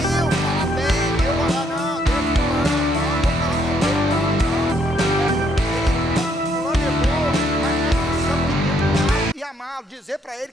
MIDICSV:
0, 0, Header, 1, 6, 480
1, 0, Start_track
1, 0, Key_signature, 1, "minor"
1, 0, Tempo, 585366
1, 1697, Time_signature, 4, 2, 24, 8
1, 7645, End_track
2, 0, Start_track
2, 0, Title_t, "Tonewheel organ"
2, 0, Program_c, 0, 16
2, 36, Note_on_c, 0, 67, 95
2, 487, Note_off_c, 0, 67, 0
2, 497, Note_on_c, 0, 67, 96
2, 944, Note_off_c, 0, 67, 0
2, 978, Note_on_c, 0, 64, 74
2, 1458, Note_off_c, 0, 64, 0
2, 1468, Note_on_c, 0, 64, 88
2, 1951, Note_on_c, 0, 62, 85
2, 1956, Note_off_c, 0, 64, 0
2, 2421, Note_on_c, 0, 64, 84
2, 2437, Note_off_c, 0, 62, 0
2, 2887, Note_off_c, 0, 64, 0
2, 2897, Note_on_c, 0, 64, 74
2, 3119, Note_off_c, 0, 64, 0
2, 3145, Note_on_c, 0, 62, 72
2, 3379, Note_on_c, 0, 64, 95
2, 3387, Note_off_c, 0, 62, 0
2, 3864, Note_on_c, 0, 67, 93
2, 3870, Note_off_c, 0, 64, 0
2, 4330, Note_off_c, 0, 67, 0
2, 4339, Note_on_c, 0, 67, 88
2, 4576, Note_on_c, 0, 64, 80
2, 4584, Note_off_c, 0, 67, 0
2, 6944, Note_off_c, 0, 64, 0
2, 7228, Note_on_c, 0, 67, 67
2, 7470, Note_off_c, 0, 67, 0
2, 7472, Note_on_c, 0, 69, 85
2, 7577, Note_off_c, 0, 69, 0
2, 7645, End_track
3, 0, Start_track
3, 0, Title_t, "String machine"
3, 0, Program_c, 1, 50
3, 7452, Note_on_c, 1, 64, 71
3, 7455, Note_on_c, 1, 57, 84
3, 7455, Note_on_c, 1, 61, 82
3, 7456, Note_on_c, 1, 69, 77
3, 7645, Note_off_c, 1, 57, 0
3, 7645, Note_off_c, 1, 61, 0
3, 7645, Note_off_c, 1, 64, 0
3, 7645, Note_off_c, 1, 69, 0
3, 7645, End_track
4, 0, Start_track
4, 0, Title_t, "Overdriven electric guitar"
4, 0, Program_c, 2, 29
4, 15, Note_on_c, 2, 40, 53
4, 21, Note_on_c, 2, 47, 63
4, 209, Note_off_c, 2, 40, 0
4, 213, Note_off_c, 2, 47, 0
4, 256, Note_on_c, 2, 43, 87
4, 261, Note_on_c, 2, 50, 84
4, 264, Note_on_c, 2, 55, 85
4, 487, Note_off_c, 2, 43, 0
4, 490, Note_off_c, 2, 50, 0
4, 490, Note_on_c, 2, 40, 53
4, 494, Note_off_c, 2, 55, 0
4, 494, Note_on_c, 2, 47, 67
4, 686, Note_off_c, 2, 40, 0
4, 688, Note_off_c, 2, 47, 0
4, 728, Note_on_c, 2, 45, 95
4, 733, Note_on_c, 2, 52, 84
4, 737, Note_on_c, 2, 57, 86
4, 965, Note_off_c, 2, 45, 0
4, 966, Note_on_c, 2, 40, 77
4, 968, Note_off_c, 2, 52, 0
4, 970, Note_off_c, 2, 57, 0
4, 971, Note_on_c, 2, 47, 82
4, 977, Note_on_c, 2, 52, 88
4, 1204, Note_off_c, 2, 40, 0
4, 1207, Note_off_c, 2, 47, 0
4, 1210, Note_off_c, 2, 52, 0
4, 1687, Note_on_c, 2, 50, 82
4, 1695, Note_on_c, 2, 62, 103
4, 1696, Note_on_c, 2, 57, 101
4, 1924, Note_off_c, 2, 50, 0
4, 1927, Note_on_c, 2, 40, 73
4, 1928, Note_off_c, 2, 57, 0
4, 1928, Note_off_c, 2, 62, 0
4, 1933, Note_on_c, 2, 47, 80
4, 1938, Note_on_c, 2, 52, 73
4, 2164, Note_off_c, 2, 40, 0
4, 2167, Note_off_c, 2, 47, 0
4, 2169, Note_off_c, 2, 52, 0
4, 2172, Note_on_c, 2, 50, 89
4, 2177, Note_on_c, 2, 57, 89
4, 2181, Note_on_c, 2, 62, 91
4, 2646, Note_off_c, 2, 50, 0
4, 2648, Note_off_c, 2, 57, 0
4, 2650, Note_off_c, 2, 62, 0
4, 2650, Note_on_c, 2, 40, 84
4, 2655, Note_on_c, 2, 47, 79
4, 2660, Note_on_c, 2, 52, 86
4, 3124, Note_off_c, 2, 40, 0
4, 3127, Note_off_c, 2, 47, 0
4, 3129, Note_on_c, 2, 43, 76
4, 3130, Note_off_c, 2, 52, 0
4, 3136, Note_on_c, 2, 50, 92
4, 3140, Note_on_c, 2, 55, 102
4, 3604, Note_off_c, 2, 43, 0
4, 3608, Note_off_c, 2, 50, 0
4, 3609, Note_off_c, 2, 55, 0
4, 3613, Note_on_c, 2, 40, 81
4, 3614, Note_on_c, 2, 47, 89
4, 3621, Note_on_c, 2, 52, 109
4, 3846, Note_off_c, 2, 40, 0
4, 3847, Note_off_c, 2, 47, 0
4, 3850, Note_off_c, 2, 52, 0
4, 3856, Note_on_c, 2, 40, 51
4, 3859, Note_on_c, 2, 47, 64
4, 4047, Note_off_c, 2, 40, 0
4, 4049, Note_off_c, 2, 47, 0
4, 4086, Note_on_c, 2, 43, 96
4, 4090, Note_on_c, 2, 50, 91
4, 4097, Note_on_c, 2, 55, 101
4, 4323, Note_off_c, 2, 43, 0
4, 4325, Note_off_c, 2, 50, 0
4, 4328, Note_off_c, 2, 55, 0
4, 4335, Note_on_c, 2, 40, 53
4, 4337, Note_on_c, 2, 47, 66
4, 4526, Note_off_c, 2, 40, 0
4, 4528, Note_off_c, 2, 47, 0
4, 4570, Note_on_c, 2, 45, 87
4, 4573, Note_on_c, 2, 52, 94
4, 4575, Note_on_c, 2, 57, 100
4, 4805, Note_off_c, 2, 45, 0
4, 4807, Note_off_c, 2, 52, 0
4, 4807, Note_off_c, 2, 57, 0
4, 4808, Note_on_c, 2, 40, 81
4, 4814, Note_on_c, 2, 47, 86
4, 4816, Note_on_c, 2, 52, 106
4, 5044, Note_off_c, 2, 40, 0
4, 5047, Note_off_c, 2, 47, 0
4, 5048, Note_off_c, 2, 52, 0
4, 5523, Note_on_c, 2, 50, 93
4, 5529, Note_on_c, 2, 57, 89
4, 5534, Note_on_c, 2, 62, 97
4, 5762, Note_off_c, 2, 50, 0
4, 5765, Note_off_c, 2, 57, 0
4, 5766, Note_on_c, 2, 40, 77
4, 5767, Note_off_c, 2, 62, 0
4, 5770, Note_on_c, 2, 47, 82
4, 5774, Note_on_c, 2, 52, 88
4, 6002, Note_off_c, 2, 47, 0
4, 6003, Note_off_c, 2, 40, 0
4, 6006, Note_on_c, 2, 50, 73
4, 6007, Note_off_c, 2, 52, 0
4, 6013, Note_on_c, 2, 57, 80
4, 6017, Note_on_c, 2, 62, 93
4, 6484, Note_off_c, 2, 50, 0
4, 6484, Note_on_c, 2, 40, 88
4, 6487, Note_on_c, 2, 47, 95
4, 6488, Note_off_c, 2, 57, 0
4, 6489, Note_off_c, 2, 62, 0
4, 6494, Note_on_c, 2, 52, 87
4, 6960, Note_off_c, 2, 40, 0
4, 6963, Note_on_c, 2, 43, 85
4, 6965, Note_off_c, 2, 47, 0
4, 6968, Note_off_c, 2, 52, 0
4, 6969, Note_on_c, 2, 50, 93
4, 6972, Note_on_c, 2, 55, 83
4, 7438, Note_off_c, 2, 50, 0
4, 7441, Note_on_c, 2, 45, 98
4, 7443, Note_off_c, 2, 43, 0
4, 7444, Note_off_c, 2, 55, 0
4, 7447, Note_on_c, 2, 52, 82
4, 7454, Note_on_c, 2, 57, 88
4, 7462, Note_on_c, 2, 61, 79
4, 7465, Note_on_c, 2, 64, 108
4, 7645, Note_off_c, 2, 45, 0
4, 7645, Note_off_c, 2, 52, 0
4, 7645, Note_off_c, 2, 57, 0
4, 7645, Note_off_c, 2, 61, 0
4, 7645, Note_off_c, 2, 64, 0
4, 7645, End_track
5, 0, Start_track
5, 0, Title_t, "Picked electric bass"
5, 0, Program_c, 3, 34
5, 23, Note_on_c, 3, 28, 68
5, 244, Note_off_c, 3, 28, 0
5, 266, Note_on_c, 3, 31, 77
5, 486, Note_off_c, 3, 31, 0
5, 502, Note_on_c, 3, 28, 73
5, 723, Note_off_c, 3, 28, 0
5, 739, Note_on_c, 3, 33, 83
5, 961, Note_off_c, 3, 33, 0
5, 977, Note_on_c, 3, 28, 90
5, 1200, Note_off_c, 3, 28, 0
5, 1696, Note_on_c, 3, 38, 83
5, 1919, Note_off_c, 3, 38, 0
5, 1935, Note_on_c, 3, 28, 82
5, 2158, Note_off_c, 3, 28, 0
5, 2172, Note_on_c, 3, 38, 73
5, 2620, Note_off_c, 3, 38, 0
5, 2655, Note_on_c, 3, 28, 88
5, 3102, Note_off_c, 3, 28, 0
5, 3133, Note_on_c, 3, 31, 85
5, 3581, Note_off_c, 3, 31, 0
5, 3612, Note_on_c, 3, 28, 83
5, 3836, Note_off_c, 3, 28, 0
5, 3852, Note_on_c, 3, 28, 68
5, 4076, Note_off_c, 3, 28, 0
5, 4094, Note_on_c, 3, 31, 85
5, 4317, Note_off_c, 3, 31, 0
5, 4333, Note_on_c, 3, 28, 72
5, 4556, Note_off_c, 3, 28, 0
5, 4575, Note_on_c, 3, 33, 86
5, 4798, Note_off_c, 3, 33, 0
5, 4813, Note_on_c, 3, 28, 80
5, 5037, Note_off_c, 3, 28, 0
5, 5534, Note_on_c, 3, 38, 90
5, 5758, Note_off_c, 3, 38, 0
5, 5776, Note_on_c, 3, 28, 79
5, 5999, Note_off_c, 3, 28, 0
5, 6008, Note_on_c, 3, 38, 77
5, 6459, Note_off_c, 3, 38, 0
5, 6495, Note_on_c, 3, 28, 85
5, 6943, Note_off_c, 3, 28, 0
5, 6970, Note_on_c, 3, 31, 87
5, 7421, Note_off_c, 3, 31, 0
5, 7453, Note_on_c, 3, 33, 86
5, 7645, Note_off_c, 3, 33, 0
5, 7645, End_track
6, 0, Start_track
6, 0, Title_t, "Drums"
6, 23, Note_on_c, 9, 46, 44
6, 105, Note_off_c, 9, 46, 0
6, 256, Note_on_c, 9, 46, 59
6, 262, Note_on_c, 9, 38, 98
6, 338, Note_off_c, 9, 46, 0
6, 344, Note_off_c, 9, 38, 0
6, 498, Note_on_c, 9, 46, 46
6, 580, Note_off_c, 9, 46, 0
6, 734, Note_on_c, 9, 46, 67
6, 736, Note_on_c, 9, 36, 102
6, 816, Note_off_c, 9, 46, 0
6, 818, Note_off_c, 9, 36, 0
6, 976, Note_on_c, 9, 36, 95
6, 979, Note_on_c, 9, 46, 48
6, 1058, Note_off_c, 9, 36, 0
6, 1061, Note_off_c, 9, 46, 0
6, 1216, Note_on_c, 9, 46, 65
6, 1222, Note_on_c, 9, 38, 99
6, 1298, Note_off_c, 9, 46, 0
6, 1304, Note_off_c, 9, 38, 0
6, 1456, Note_on_c, 9, 46, 50
6, 1538, Note_off_c, 9, 46, 0
6, 1695, Note_on_c, 9, 36, 93
6, 1697, Note_on_c, 9, 46, 62
6, 1777, Note_off_c, 9, 36, 0
6, 1779, Note_off_c, 9, 46, 0
6, 1933, Note_on_c, 9, 46, 45
6, 1934, Note_on_c, 9, 36, 86
6, 2015, Note_off_c, 9, 46, 0
6, 2016, Note_off_c, 9, 36, 0
6, 2173, Note_on_c, 9, 46, 69
6, 2179, Note_on_c, 9, 38, 106
6, 2255, Note_off_c, 9, 46, 0
6, 2261, Note_off_c, 9, 38, 0
6, 2415, Note_on_c, 9, 46, 52
6, 2497, Note_off_c, 9, 46, 0
6, 2653, Note_on_c, 9, 46, 64
6, 2654, Note_on_c, 9, 36, 93
6, 2735, Note_off_c, 9, 46, 0
6, 2736, Note_off_c, 9, 36, 0
6, 2891, Note_on_c, 9, 46, 49
6, 2973, Note_off_c, 9, 46, 0
6, 3127, Note_on_c, 9, 46, 62
6, 3133, Note_on_c, 9, 38, 105
6, 3209, Note_off_c, 9, 46, 0
6, 3215, Note_off_c, 9, 38, 0
6, 3368, Note_on_c, 9, 46, 44
6, 3450, Note_off_c, 9, 46, 0
6, 3605, Note_on_c, 9, 46, 64
6, 3612, Note_on_c, 9, 36, 86
6, 3687, Note_off_c, 9, 46, 0
6, 3694, Note_off_c, 9, 36, 0
6, 3851, Note_on_c, 9, 46, 40
6, 3933, Note_off_c, 9, 46, 0
6, 4088, Note_on_c, 9, 46, 63
6, 4094, Note_on_c, 9, 38, 106
6, 4170, Note_off_c, 9, 46, 0
6, 4176, Note_off_c, 9, 38, 0
6, 4331, Note_on_c, 9, 46, 45
6, 4413, Note_off_c, 9, 46, 0
6, 4573, Note_on_c, 9, 36, 101
6, 4574, Note_on_c, 9, 46, 64
6, 4655, Note_off_c, 9, 36, 0
6, 4656, Note_off_c, 9, 46, 0
6, 4812, Note_on_c, 9, 36, 87
6, 4814, Note_on_c, 9, 46, 47
6, 4894, Note_off_c, 9, 36, 0
6, 4896, Note_off_c, 9, 46, 0
6, 5050, Note_on_c, 9, 46, 60
6, 5056, Note_on_c, 9, 38, 100
6, 5132, Note_off_c, 9, 46, 0
6, 5138, Note_off_c, 9, 38, 0
6, 5293, Note_on_c, 9, 46, 43
6, 5375, Note_off_c, 9, 46, 0
6, 5531, Note_on_c, 9, 36, 87
6, 5533, Note_on_c, 9, 46, 62
6, 5613, Note_off_c, 9, 36, 0
6, 5615, Note_off_c, 9, 46, 0
6, 5773, Note_on_c, 9, 36, 96
6, 5776, Note_on_c, 9, 46, 47
6, 5855, Note_off_c, 9, 36, 0
6, 5858, Note_off_c, 9, 46, 0
6, 6015, Note_on_c, 9, 46, 66
6, 6020, Note_on_c, 9, 38, 95
6, 6097, Note_off_c, 9, 46, 0
6, 6102, Note_off_c, 9, 38, 0
6, 6258, Note_on_c, 9, 46, 57
6, 6340, Note_off_c, 9, 46, 0
6, 6494, Note_on_c, 9, 36, 100
6, 6499, Note_on_c, 9, 46, 68
6, 6576, Note_off_c, 9, 36, 0
6, 6581, Note_off_c, 9, 46, 0
6, 6736, Note_on_c, 9, 46, 52
6, 6818, Note_off_c, 9, 46, 0
6, 6973, Note_on_c, 9, 48, 55
6, 7055, Note_off_c, 9, 48, 0
6, 7209, Note_on_c, 9, 45, 67
6, 7291, Note_off_c, 9, 45, 0
6, 7336, Note_on_c, 9, 38, 72
6, 7418, Note_off_c, 9, 38, 0
6, 7450, Note_on_c, 9, 49, 109
6, 7452, Note_on_c, 9, 36, 94
6, 7532, Note_off_c, 9, 49, 0
6, 7534, Note_off_c, 9, 36, 0
6, 7645, End_track
0, 0, End_of_file